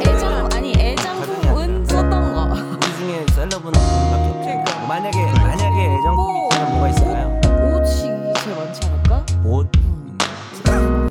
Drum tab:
CC |----------------|x---------------|----------------|
HH |x-x-x---x---x-xx|x-----x-x---x-x-|x-----x-x---x-x-|
CP |----x-------x---|----x-------x---|----x-------x---|
BD |o--o--o-------o-|o------o------o-|o------o--o---o-|